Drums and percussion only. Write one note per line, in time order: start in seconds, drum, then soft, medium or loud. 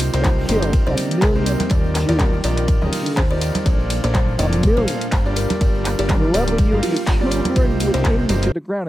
0.00 open hi-hat loud
0.00 ride medium
0.00 tambourine medium
0.14 snare medium
0.14 closed hi-hat medium
0.14 tambourine soft
0.24 kick loud
0.24 snare loud
0.24 clap loud
0.24 closed hi-hat medium
0.24 ride medium
0.24 tambourine medium
0.24 high conga medium
0.38 tambourine soft
0.49 open hi-hat loud
0.49 ride medium
0.49 tambourine loud
0.62 closed hi-hat medium
0.62 tambourine soft
0.73 kick loud
0.73 closed hi-hat medium
0.73 ride medium
0.73 tambourine medium
0.86 ride soft
0.86 tambourine soft
0.86 high conga medium
0.97 open hi-hat loud
0.97 ride medium
0.97 tambourine medium
1.11 closed hi-hat medium
1.11 tambourine soft
1.21 kick loud
1.21 snare loud
1.21 clap loud
1.21 closed hi-hat medium
1.21 ride medium
1.21 tambourine medium
1.35 tambourine soft
1.46 open hi-hat loud
1.46 ride medium
1.46 tambourine loud
1.60 snare medium
1.60 closed hi-hat medium
1.60 tambourine soft
1.60 high conga loud
1.70 kick loud
1.70 closed hi-hat medium
1.70 ride medium
1.70 tambourine medium
1.84 tambourine soft
1.95 clap medium
1.95 open hi-hat loud
1.95 ride medium
1.95 tambourine medium
2.09 snare medium
2.09 closed hi-hat soft
2.09 tambourine soft
2.19 kick loud
2.19 snare loud
2.19 clap loud
2.19 closed hi-hat medium
2.19 ride medium
2.19 tambourine medium
2.19 high conga medium
2.33 tambourine soft
2.44 open hi-hat loud
2.44 ride medium
2.44 tambourine medium
2.57 closed hi-hat medium
2.57 tambourine soft
2.68 kick loud
2.68 closed hi-hat medium
2.68 ride medium
2.68 tambourine medium
2.82 tambourine soft
2.82 high conga medium
2.93 open hi-hat loud
2.93 open hi-hat medium
2.93 tambourine medium
3.06 closed hi-hat medium
3.06 tambourine soft
3.16 kick loud
3.16 snare loud
3.16 clap loud
3.16 closed hi-hat medium
3.16 ride medium
3.16 tambourine medium
3.31 tambourine soft
3.41 open hi-hat loud
3.41 ride medium
3.41 tambourine loud
3.54 snare soft
3.54 closed hi-hat medium
3.54 tambourine soft
3.54 high conga medium
3.66 kick loud
3.66 closed hi-hat medium
3.66 ride medium
3.66 tambourine soft
3.80 tambourine soft
3.90 open hi-hat loud
3.90 ride medium
3.90 tambourine medium
4.04 snare medium
4.04 closed hi-hat soft
4.04 tambourine soft
4.14 kick loud
4.14 snare loud
4.14 clap loud
4.14 closed hi-hat medium
4.14 ride medium
4.14 tambourine medium
4.14 high conga medium
4.28 tambourine soft
4.39 open hi-hat loud
4.39 ride medium
4.39 tambourine medium
4.53 closed hi-hat soft
4.53 tambourine soft
4.63 kick loud
4.63 closed hi-hat medium
4.63 ride medium
4.63 tambourine medium
4.76 ride soft
4.76 tambourine soft
4.76 high conga medium
4.87 open hi-hat loud
4.87 ride medium
4.87 tambourine medium
5.01 closed hi-hat medium
5.01 tambourine soft
5.12 kick loud
5.12 snare loud
5.12 clap loud
5.12 closed hi-hat medium
5.12 ride medium
5.12 tambourine soft
5.26 tambourine soft
5.36 open hi-hat loud
5.36 ride medium
5.36 tambourine medium
5.50 snare medium
5.50 closed hi-hat medium
5.50 tambourine soft
5.50 high conga medium
5.61 kick loud
5.61 closed hi-hat medium
5.61 ride medium
5.61 tambourine medium
5.75 tambourine soft
5.85 clap medium
5.85 open hi-hat loud
5.85 ride medium
5.85 tambourine medium
5.99 snare medium
5.99 closed hi-hat medium
5.99 tambourine soft
6.09 kick loud
6.09 snare loud
6.09 clap loud
6.09 closed hi-hat medium
6.09 ride medium
6.09 tambourine medium
6.09 high conga medium
6.24 tambourine soft
6.34 open hi-hat loud
6.34 ride medium
6.34 tambourine medium
6.48 closed hi-hat medium
6.48 tambourine soft
6.58 kick loud
6.58 closed hi-hat medium
6.58 ride medium
6.58 tambourine soft
6.72 tambourine soft
6.72 high conga medium
6.83 open hi-hat loud
6.83 open hi-hat medium
6.83 tambourine medium
6.96 closed hi-hat medium
6.96 tambourine soft
7.07 kick loud
7.07 snare loud
7.07 clap loud
7.07 closed hi-hat medium
7.07 ride medium
7.07 tambourine medium
7.22 tambourine soft
7.31 open hi-hat loud
7.31 ride medium
7.31 tambourine medium
7.45 closed hi-hat medium
7.45 tambourine soft
7.45 high conga medium
7.56 kick loud
7.56 closed hi-hat medium
7.56 ride loud
7.56 tambourine medium
7.70 tambourine soft
7.80 open hi-hat loud
7.80 ride medium
7.80 tambourine medium
7.94 snare medium
7.94 closed hi-hat medium
7.94 tambourine soft
8.04 kick loud
8.04 snare loud
8.04 clap loud
8.04 closed hi-hat medium
8.04 ride medium
8.04 tambourine soft
8.04 high conga medium
8.18 tambourine soft
8.29 open hi-hat loud
8.29 ride medium
8.29 tambourine medium
8.43 closed hi-hat medium
8.43 tambourine soft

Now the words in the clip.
and kill a million Jews in Jerusalem. A million and level you and your children within you to the ground.